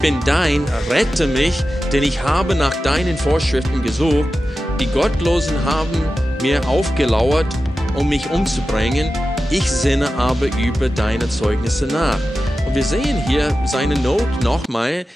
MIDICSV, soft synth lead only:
0, 0, Header, 1, 2, 480
1, 0, Start_track
1, 0, Tempo, 458015
1, 705, Time_signature, 4, 2, 24, 8
1, 15359, End_track
2, 0, Start_track
2, 0, Title_t, "Soft synth lead"
2, 0, Program_c, 0, 80
2, 0, Note_on_c, 0, 72, 101
2, 182, Note_off_c, 0, 72, 0
2, 463, Note_on_c, 0, 69, 80
2, 687, Note_off_c, 0, 69, 0
2, 704, Note_on_c, 0, 71, 92
2, 1185, Note_on_c, 0, 72, 100
2, 1201, Note_off_c, 0, 71, 0
2, 1659, Note_off_c, 0, 72, 0
2, 1665, Note_on_c, 0, 72, 104
2, 2625, Note_on_c, 0, 76, 118
2, 2640, Note_off_c, 0, 72, 0
2, 3102, Note_off_c, 0, 76, 0
2, 3108, Note_on_c, 0, 76, 105
2, 3785, Note_off_c, 0, 76, 0
2, 4303, Note_on_c, 0, 69, 85
2, 4544, Note_on_c, 0, 71, 93
2, 4559, Note_off_c, 0, 69, 0
2, 5016, Note_off_c, 0, 71, 0
2, 5022, Note_on_c, 0, 72, 99
2, 5470, Note_off_c, 0, 72, 0
2, 5502, Note_on_c, 0, 74, 106
2, 6464, Note_on_c, 0, 72, 109
2, 6480, Note_off_c, 0, 74, 0
2, 6943, Note_on_c, 0, 76, 111
2, 6959, Note_off_c, 0, 72, 0
2, 7664, Note_off_c, 0, 76, 0
2, 8383, Note_on_c, 0, 79, 121
2, 9344, Note_on_c, 0, 77, 106
2, 9360, Note_off_c, 0, 79, 0
2, 9578, Note_off_c, 0, 77, 0
2, 9584, Note_on_c, 0, 77, 96
2, 9827, Note_on_c, 0, 74, 95
2, 9842, Note_off_c, 0, 77, 0
2, 10058, Note_off_c, 0, 74, 0
2, 10064, Note_on_c, 0, 72, 87
2, 10288, Note_off_c, 0, 72, 0
2, 10305, Note_on_c, 0, 76, 92
2, 10983, Note_off_c, 0, 76, 0
2, 11990, Note_on_c, 0, 69, 78
2, 12097, Note_off_c, 0, 69, 0
2, 12230, Note_on_c, 0, 71, 93
2, 12674, Note_off_c, 0, 71, 0
2, 12706, Note_on_c, 0, 72, 98
2, 13041, Note_off_c, 0, 72, 0
2, 13066, Note_on_c, 0, 74, 92
2, 13177, Note_off_c, 0, 74, 0
2, 13188, Note_on_c, 0, 76, 108
2, 13665, Note_on_c, 0, 77, 108
2, 13681, Note_off_c, 0, 76, 0
2, 13898, Note_off_c, 0, 77, 0
2, 13904, Note_on_c, 0, 79, 119
2, 15359, Note_off_c, 0, 79, 0
2, 15359, End_track
0, 0, End_of_file